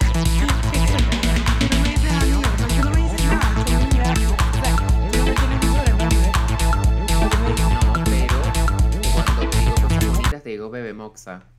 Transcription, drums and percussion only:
0.01 kick loud
0.01 closed hi-hat medium
0.14 closed hi-hat soft
0.25 kick medium
0.25 open hi-hat medium
0.39 closed hi-hat soft
0.50 kick loud
0.50 clap loud
0.50 closed hi-hat medium
0.63 closed hi-hat medium
0.74 open hi-hat medium
0.88 closed hi-hat medium
0.99 kick loud
0.99 snare medium
0.99 closed hi-hat medium
1.12 snare medium
1.12 closed hi-hat soft
1.23 snare medium
1.23 open hi-hat loud
1.36 kick medium
1.36 snare medium
1.47 kick loud
1.47 snare medium
1.47 clap loud
1.47 closed hi-hat medium
1.61 snare medium
1.61 closed hi-hat soft
1.72 snare medium
1.72 open hi-hat medium
1.85 snare medium
1.96 kick loud
1.96 closed hi-hat medium
1.96 crash medium
2.10 closed hi-hat soft
2.21 kick medium
2.21 open hi-hat loud
2.34 closed hi-hat soft
2.45 kick loud
2.45 clap loud
2.45 closed hi-hat medium
2.58 closed hi-hat medium
2.69 open hi-hat medium
2.83 closed hi-hat medium
2.83 high woodblock medium
2.94 kick loud
2.94 closed hi-hat medium
3.18 open hi-hat loud
3.42 kick loud
3.42 clap loud
3.42 closed hi-hat medium
3.67 open hi-hat medium
3.91 kick loud
3.91 closed hi-hat medium
4.05 closed hi-hat soft
4.16 kick medium
4.16 open hi-hat loud
4.29 closed hi-hat soft
4.40 kick loud
4.40 clap loud
4.40 closed hi-hat medium
4.53 closed hi-hat medium
4.64 open hi-hat medium
4.78 closed hi-hat soft
4.78 high woodblock medium
4.89 kick loud
4.89 closed hi-hat medium
5.13 open hi-hat loud
5.37 kick loud
5.37 clap loud
5.37 closed hi-hat medium
5.62 open hi-hat medium
5.86 kick loud
5.86 closed hi-hat medium
6.00 closed hi-hat soft
6.11 kick medium
6.11 open hi-hat loud
6.24 closed hi-hat soft
6.35 kick loud
6.35 clap loud
6.35 closed hi-hat medium
6.48 closed hi-hat soft
6.59 open hi-hat medium
6.73 closed hi-hat soft
6.73 high woodblock medium
6.84 kick loud
6.84 closed hi-hat medium
7.08 open hi-hat loud
7.32 kick loud
7.32 clap loud
7.32 closed hi-hat medium
7.57 open hi-hat loud
7.81 kick loud
7.81 closed hi-hat medium
7.95 closed hi-hat soft
7.95 high woodblock medium
8.06 kick medium
8.06 open hi-hat loud
8.19 closed hi-hat soft
8.30 kick loud
8.30 clap loud
8.30 closed hi-hat medium
8.44 closed hi-hat soft
8.55 open hi-hat medium
8.68 closed hi-hat soft
8.68 high woodblock medium
8.79 kick loud
8.79 closed hi-hat medium
8.92 closed hi-hat soft
9.03 open hi-hat loud
9.28 kick loud
9.28 clap loud
9.28 closed hi-hat medium
9.52 open hi-hat loud
9.77 kick loud
9.77 closed hi-hat medium
9.77 cabasa soft
9.90 closed hi-hat soft
9.90 mid tom medium
10.01 kick medium
10.01 open hi-hat loud
10.01 cabasa medium
10.14 closed hi-hat soft
10.14 cabasa soft
10.25 kick loud
10.25 clap loud
10.25 closed hi-hat medium
10.25 cabasa soft

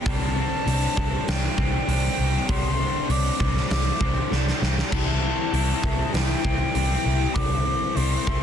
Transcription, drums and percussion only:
0.06 kick loud
0.06 open hi-hat soft
0.67 open hi-hat medium
0.97 kick medium
1.28 snare loud
1.28 open hi-hat medium
1.58 kick medium
1.89 open hi-hat medium
2.49 kick loud
2.49 open hi-hat medium
3.10 open hi-hat medium
3.40 kick medium
3.57 snare soft
3.71 snare loud
3.71 open hi-hat medium
4.01 kick medium
4.32 snare medium
4.48 snare medium
4.63 snare medium
4.78 snare medium
4.92 kick loud
4.92 crash loud
5.54 open hi-hat medium
5.84 kick medium
6.14 snare loud
6.14 open hi-hat medium
6.45 kick medium
6.75 open hi-hat medium
7.36 kick loud
7.36 open hi-hat medium
7.97 open hi-hat medium
8.27 kick medium

